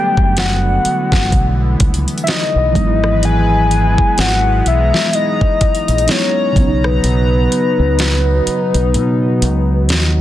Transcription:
Already playing: synth keys D3 F#3 G3 A3 B3, analog synth pad D3 B3 D4, soft synth lead G5
0.17 fingered electric bass F#1, kick
0.37 soft synth lead F#5, snare, closed hi-hat
0.85 analog synth pad E3, muted fingered electric bass stroke, closed hi-hat
1.12 fingered electric bass G1, kick, snare
1.32 fingered electric bass B1, kick, closed hi-hat
1.80 fingered electric bass C#2, kick, closed hi-hat
1.94 closed hi-hat
2.08 closed hi-hat
2.18 closed hi-hat
2.24 soft synth lead E5, closed hi-hat
2.28 soft synth lead D#5, snare
2.56 fingered electric bass B1
2.71 synth keys E3 F#3, analog synth pad B3 B4
2.75 fingered electric bass G#1, analog synth pad G#3, synth keys G#3 B3, kick, closed hi-hat
2.80 synth keys D#4
2.87 synth keys E4
3.04 cross-stick
3.23 soft synth lead G#5, closed hi-hat
3.71 closed hi-hat
3.98 kick
4.18 fingered electric bass G#1, soft synth lead F#5, snare, closed hi-hat
4.66 fingered electric bass B1, soft synth lead E5, analog synth pad A#5, closed hi-hat
4.94 snare
5.13 soft synth lead D#5, closed hi-hat
5.41 kick
5.61 muted fingered electric bass stroke, kick, closed hi-hat
5.75 closed hi-hat
5.88 fingered electric bass A#1, closed hi-hat
5.98 closed hi-hat
6.07 synth keys F#3 G#3 B3 D#4, soft synth lead C#5, snare, closed hi-hat
6.11 synth keys E4
6.52 synth keys C#3 F#3
6.56 fingered electric bass B1, analog synth pad F#3 B3 D#4, synth keys B3, kick, closed hi-hat
6.60 synth keys C#4
6.67 synth keys D#4
6.77 soft synth lead C#5
6.84 soft synth lead B4, cross-stick
7.04 fingered electric bass B1, closed hi-hat
7.52 closed hi-hat
7.79 fingered electric bass C#2
7.99 snare, closed hi-hat
8.47 muted fingered electric bass stroke, closed hi-hat
8.74 fingered electric bass B1, closed hi-hat
8.94 fingered electric bass B2, closed hi-hat
9.42 fingered electric bass C#2, closed hi-hat
9.89 fingered electric bass D#2, snare, closed hi-hat

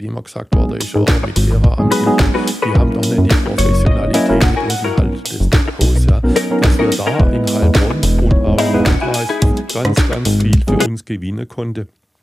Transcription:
0.52 analog synth bass G#1, tine electric piano F#3 G#3 B3 D#4 G#4, kick
0.80 muted clean electric guitar stroke, open hi-hat
0.95 analog synth bass G#2
1.08 kick, snare
1.23 muted clean electric guitar stroke
1.36 analog synth bass G#1, muted clean electric guitar stroke, open hi-hat
1.51 muted clean electric guitar stroke
1.64 kick
1.78 analog synth bass G#1, tine electric piano F#3 G#3 B3 D#4 G#4
1.91 clean electric guitar F#4 G#4 B4, open hi-hat
2.06 tine electric piano F#3 G#3 B3 D#4 G#4
2.19 analog synth bass G#1, kick, snare
2.34 tine electric piano F#3 G#3 B3 D#4 G#4, clean electric guitar F#4 G#4 B4
2.48 open hi-hat
2.62 clean electric guitar F#4 G#4 B4
2.74 analog synth bass F#1, tine electric piano F#3 A#3 C#4 E4 A#4, kick
3.03 muted clean electric guitar stroke, open hi-hat
3.18 analog synth bass F#2
3.31 kick, snare, open hi-hat
3.46 muted clean electric guitar stroke
3.58 analog synth bass F#1, clean electric guitar C#5, muted clean electric guitar stroke, open hi-hat
3.73 muted clean electric guitar stroke
3.86 tine electric piano F#3 A#3 C#4 E4 C#5, clean electric guitar D#5, kick
4.01 analog synth bass F#1
4.13 tine electric piano F#3 A#3 C#4 E4 D#5, clean electric guitar E4 F#4 A#4 E5, open hi-hat
4.29 analog synth bass F#1, tine electric piano F#3 A#3 C#4 E4 A#4
4.42 analog synth bass F#1, clean electric guitar F#5, kick, snare
4.56 clean electric guitar E4 F#4 A#4 G#5
4.69 clean electric guitar F#5, open hi-hat
4.84 clean electric guitar E4 F#4 A#4
4.97 analog synth bass B1, tine electric piano F#3 B3 C#4 D#4 A#4, kick
5.25 muted clean electric guitar stroke, open hi-hat
5.40 analog synth bass F#1
5.53 kick, snare
5.68 muted clean electric guitar stroke
5.81 analog synth bass B1, muted clean electric guitar stroke, open hi-hat
5.95 muted clean electric guitar stroke
6.09 kick
6.23 analog synth bass B1, tine electric piano F#3 B3 C#4 D#4 A#4
6.36 clean electric guitar C#4 D#4 A#4, open hi-hat
6.51 tine electric piano F#3 B3 C#4 D#4 A#4
6.64 analog synth bass B1, kick, snare
6.78 tine electric piano F#3 B3 C#4 D#4 A#4, clean electric guitar C#4 D#4 A#4
6.92 open hi-hat
7.06 clean electric guitar C#4 D#4 A#4
7.19 analog synth bass E1, tine electric piano G#3 B3 E4 B4 D#5, kick
7.47 muted clean electric guitar stroke, open hi-hat
7.62 analog synth bass E2
7.75 kick, snare, open hi-hat
7.91 muted clean electric guitar stroke
8.03 analog synth bass E1, muted clean electric guitar stroke, open hi-hat
8.19 muted clean electric guitar stroke
8.30 tine electric piano G#3 B3 D#4 E4 C#5, kick
8.46 analog synth bass E1
8.58 tine electric piano G#3 B3 D#4 E4 D#5, clean electric guitar D#4 E4 G#4 C#5, open hi-hat
8.73 analog synth bass E1, tine electric piano G#3 B3 D#4 E4 B4, clean electric guitar D#5
8.86 analog synth bass E1, clean electric guitar F#5, kick, snare
9.01 clean electric guitar D#4 E4 F#4 G#5
9.14 clean electric guitar G#5, open hi-hat
9.29 clean electric guitar D#4 E4 G#4
9.42 analog synth bass G#1, tine electric piano F#3 G#3 B3 D#4 G#4, kick, closed hi-hat
9.57 closed hi-hat
9.69 muted clean electric guitar stroke, open hi-hat
9.84 analog synth bass G#2, cross-stick, closed hi-hat
9.97 kick, snare, closed hi-hat
10.12 muted clean electric guitar stroke, closed hi-hat
10.25 analog synth bass G#1, muted clean electric guitar stroke, open hi-hat
10.40 muted clean electric guitar stroke, closed hi-hat
10.53 kick, closed hi-hat
10.67 analog synth bass G#1, tine electric piano F#3 G#3 B3 D#4 G#4, closed hi-hat
10.80 clean electric guitar B3 F#4 G#4, open hi-hat

